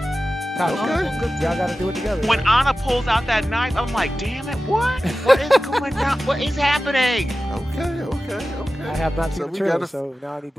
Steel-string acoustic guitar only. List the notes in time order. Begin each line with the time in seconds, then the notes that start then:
Already playing: G3 B3 D4 A4
0.56 B3 D4 A4
0.67 G3 B3 D4 A4
0.94 G3 B3 D4 A4
1.11 B3 D4 A4
1.38 B3 D4 A4
1.50 G3 B3 D4 A4
1.78 G3 B3 D4 A4
1.95 B3 D4 A4
2.22 B3 D4 A4
2.33 E2 B2 E3 G3 D4 G4
2.61 E3 G3 D4 G4
2.88 E2 B2 E3 G3 D4 G4
3.16 E3 G3 D4 G4
3.32 E3 G3 D4 G4
3.70 E3 G3 D4 G4
3.98 E2 B2 E3 G3 D4 G4
4.15 E3 G3 D4 G4
4.25 E3 G3 D4 G4
4.42 E3 G3 D4 G4
4.53 D3 A3 D4 F#4
4.81 D3 A3 D4 F#4
5.08 D3 A3 D4 F#4
5.36 D3 A3 D4 F#4
5.51 A3 D4 F#4
5.90 D3 A3 D4 F#4
6.18 D3 A3 D4 F#4
6.33 A3 D4 F#4
6.45 G3 C4 D4 G4
6.61 C4 D4 G4
6.72 C3 G3 C4 D4 G4
7.00 G3 C4 D4 G4
7.28 C3 G3 C4 D4 G4
7.55 G3 C4 D4 G4
7.71 C4 D4 G4
8.11 G3 C4 D4 G4
8.39 C3 G3 C4 D4 G4
8.55 C4 D4 G4
8.67 G3 B3 D4 A4
8.83 B3 D4 A4
8.94 G3 B3 D4 A4
9.21 G3 B3 D4 A4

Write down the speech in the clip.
Top okay. well, Y'all got to do it together. When yeah. Anna pulls out that knife, I'm like, damn it, what? What is going down? What is happening? Okay, okay, okay. I have not seen so the trailer, a, so now I need to.